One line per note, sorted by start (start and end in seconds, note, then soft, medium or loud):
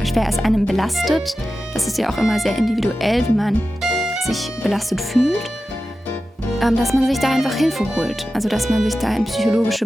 0.00 0.53 F1 medium
0.00 0.17 F3 medium
0.00 0.17 G#3 medium
0.00 0.17 D4 medium
0.00 0.17 F4 medium
0.00 0.17 A#4 medium
0.32 0.43 F3 medium
0.32 0.43 G#3 medium
0.32 0.43 D4 medium
0.32 0.43 F4 medium
0.32 0.43 A#4 medium
0.67 1.25 D#2 medium
0.67 0.88 D#3 medium
0.67 0.88 F#3 medium
0.67 0.88 C#4 medium
0.67 0.88 D#4 medium
0.67 0.89 A#4 medium
0.94 1.08 F5 loud
1.03 1.14 D#3 medium
1.03 1.14 F#3 medium
1.03 1.14 C#4 medium
1.03 1.14 D#4 medium
1.03 1.15 A#4 medium
1.03 1.35 C#5 medium
1.36 1.95 A#1 medium
1.36 1.59 D#3 medium
1.36 1.59 F#3 medium
1.36 1.60 C#4 medium
1.36 1.43 D5 medium
1.40 1.60 D#4 medium
1.40 1.60 A#4 medium
1.40 1.98 D#5 medium
1.76 1.86 D#3 medium
1.76 1.86 F#3 medium
1.76 1.86 C#4 medium
1.76 1.86 D#4 medium
1.76 1.86 A#4 medium
2.09 2.67 A#1 medium
2.09 2.31 F3 medium
2.09 2.31 G#3 medium
2.09 2.31 D4 medium
2.09 2.32 F4 medium
2.09 2.32 A#4 medium
2.13 2.65 F5 medium
2.47 2.57 F3 medium
2.47 2.58 G#3 medium
2.47 2.58 D4 medium
2.47 2.58 F4 medium
2.47 2.58 A#4 loud
2.80 3.11 B1 medium
2.80 3.04 F3 medium
2.80 3.04 G#3 medium
2.84 3.04 D4 medium
2.84 3.04 F4 medium
2.84 3.04 A#4 medium
3.17 3.48 D2 medium
3.17 3.29 F3 medium
3.17 3.29 G#3 medium
3.17 3.30 D4 medium
3.17 3.30 F4 medium
3.17 3.30 A#4 medium
3.54 4.11 D#2 medium
3.54 3.75 D#3 medium
3.54 3.75 F#3 medium
3.54 3.75 C#4 medium
3.54 3.75 D#4 medium
3.54 3.75 A#4 medium
3.81 4.17 F5 loud
3.89 4.00 D#3 medium
3.89 4.01 F#3 medium
3.89 4.01 C#4 medium
3.89 4.01 D#4 loud
3.89 4.01 A#4 medium
4.16 4.32 F#5 loud
4.25 4.83 A#1 medium
4.25 4.46 D#3 medium
4.25 4.46 F#3 medium
4.25 4.47 C#4 medium
4.25 4.47 D#4 medium
4.25 4.47 A#4 medium
4.30 4.85 D#5 medium
4.61 4.72 D#3 medium
4.61 4.72 F#3 medium
4.61 4.72 C#4 medium
4.61 4.72 D#4 medium
4.61 4.73 A#4 medium
4.95 5.53 A#1 medium
4.95 5.18 F3 medium
4.95 5.19 G#3 medium
4.95 5.19 D4 medium
4.95 5.19 F4 medium
4.95 5.19 A#4 medium
4.99 6.02 D5 medium
5.34 5.44 F3 medium
5.34 5.44 G#3 medium
5.34 5.45 D4 loud
5.34 5.45 F4 medium
5.34 5.45 A#4 medium
5.68 6.26 F2 medium
5.68 5.90 F3 medium
5.68 5.90 G#3 medium
5.68 5.91 D4 medium
5.68 5.91 F4 medium
5.68 5.91 A#4 medium
6.05 6.16 F3 medium
6.05 6.16 G#3 medium
6.05 6.16 D4 medium
6.05 6.17 F4 medium
6.05 6.17 A#4 medium
6.39 6.97 G1 medium
6.39 6.62 D3 medium
6.39 6.62 F3 medium
6.39 6.62 A#3 medium
6.39 6.62 D4 medium
6.39 6.62 G4 medium
6.44 6.76 A#4 medium
6.75 6.87 D3 medium
6.75 6.87 F3 medium
6.75 6.87 A#3 medium
6.75 6.87 D4 medium
6.75 6.87 G4 medium
6.75 6.98 G5 medium
7.01 7.07 G5 loud
7.11 7.69 D2 medium
7.11 7.33 D3 medium
7.11 7.33 F3 medium
7.11 7.34 A#3 medium
7.11 7.34 D4 medium
7.11 7.34 G4 medium
7.16 7.40 F5 loud
7.38 7.53 D#5 medium
7.48 7.59 D3 medium
7.48 7.59 F3 medium
7.48 7.59 A#3 medium
7.48 7.59 D4 medium
7.48 7.60 G4 medium
7.48 7.77 D5 medium
7.71 7.85 A#3 soft
7.71 7.84 D4 medium
7.71 7.84 G4 medium
7.75 7.85 C5 medium
7.83 8.40 E1 medium
7.83 8.05 E3 medium
7.83 8.05 B3 medium
7.83 8.05 D4 medium
7.83 8.05 G#4 medium
7.88 8.19 D5 loud
8.19 8.30 E3 medium
8.19 8.31 B3 medium
8.19 8.31 D4 medium
8.19 8.31 G#4 medium
8.45 9.11 B4 loud
8.55 9.13 B1 medium
8.55 8.77 E3 medium
8.55 8.77 B3 medium
8.55 8.77 D4 medium
8.55 8.77 G#4 medium
8.91 9.02 E3 medium
8.91 9.02 B3 medium
8.91 9.03 D4 medium
8.91 9.03 G#4 medium
9.14 9.28 B3 medium
9.14 9.28 D4 medium
9.14 9.27 G#4 soft
9.27 9.76 A1 medium
9.27 9.48 E3 medium
9.27 9.48 G3 medium
9.27 9.49 C#4 medium
9.27 9.49 E4 medium
9.27 9.49 A4 medium
9.27 9.62 C#5 loud
9.64 9.75 E3 medium
9.64 9.75 G3 medium
9.64 9.75 C#4 medium
9.64 9.75 E4 medium
9.64 9.75 A4 medium
9.64 9.76 C#5 medium